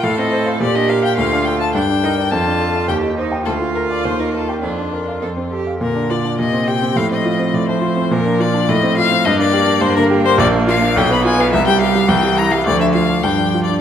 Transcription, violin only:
\new Staff \with { instrumentName = "Violin" } { \time 2/4 \key bes \major \tempo 4 = 105 f''16 ees''8 c''16 d''16 ees''16 f''16 g''16 | f''8 g''16 a''16 g''4 | a''4 g''8 r8 | a'8 bes'16 d''16 c''16 bes'16 a'16 g'16 |
f'4. r8 | bes'8 d''8 ees''8 g''8 | f''16 ees''8. d''16 c''8. | bes'8 d''8 ees''8 f''8 |
ees''16 d''8. c''16 bes'8 c''16 | \key c \mixolydian d''8 f''8 g''16 b''16 aes''16 f''16 | e''16 g''16 f''8 g''8 bes''16 f''16 | d''16 e''16 f''8 \tuplet 3/2 { g''4 d''8 } | }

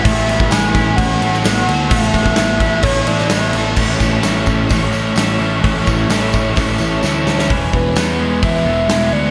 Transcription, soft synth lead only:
\new Staff \with { instrumentName = "Soft synth lead" } { \time 4/4 \key a \major \tempo 4 = 129 e''4 gis''4 fis''2 | e''2 cis''8 d''8 e''8. r16 | r1 | r1 |
r8 b'8 b'4 e''4. d''8 | }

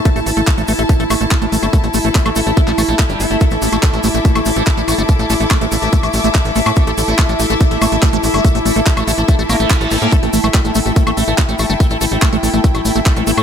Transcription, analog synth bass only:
\new Staff \with { instrumentName = "Analog synth bass" } { \clef bass \time 4/4 \tempo 4 = 143 r16 a,,16 a,,16 a,,16 r16 a,,16 a,,16 a,,16 r16 a,,16 a,,16 a,,16 r16 a,,16 a,,16 g,,16 | r16 a,,16 a,,16 a,,16 r16 a,,16 a,,16 a,,16 r16 a,,16 a,,16 bes,,16 r16 g,,16 g,,16 g,,16 | r16 a,,16 a,,16 a,,16 r16 a,,16 a,,16 a,,16 r16 a,,16 a,,16 a,,16 r16 a,,16 a,,16 g,,16 | r16 a,,16 a,,16 a,,16 r16 a,,16 a,,16 a,,16 r16 a,,16 a,,16 a,,16 r16 a,,16 a,,16 a,16 |
r16 a,,16 a,,16 a,,16 r16 a,,16 a,,16 a,,16 r16 a,,16 a,,16 a,,16 r16 a,,16 a,,16 g,,16 | r16 a,,16 a,,16 a,,16 r16 a,,16 a,,16 a,,16 r16 a,,16 a,,16 a,,16 r16 a,,16 a,,16 a,16 | r16 a,,16 a,,16 a,,16 r16 a,,16 a,,16 a,,16 r16 a,,16 a,,16 a,,16 r16 a,,16 a,,16 g,,16 | r16 a,,16 a,,16 a,,16 r16 a,,16 a,,16 a,,16 r16 a,,16 a,,16 a,,16 r16 a,,16 a,,16 a,16 | }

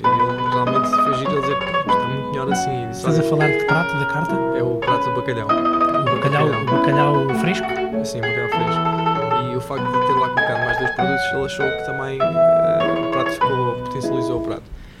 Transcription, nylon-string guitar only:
\new Staff \with { instrumentName = "Nylon-string guitar" } { \time 4/4 \key b \major \tempo 4 = 99 b,4 <gis b dis'>4 fis4 <gis b dis'>4 | fis4 <e' fis' ais'>4 cis4 <e' fis' ais'>4 | cis4 <b cis' e'>4 gis4 <b cis' e'>4 | a4 <a gis' cis''>4 e4 <gis' a' cis''>4 |
b4 <a' b' dis''>4 fis4 <a' b' dis''>4 | e4 <dis' e' gis'>4 b,4 <dis' e' gis'>4 | }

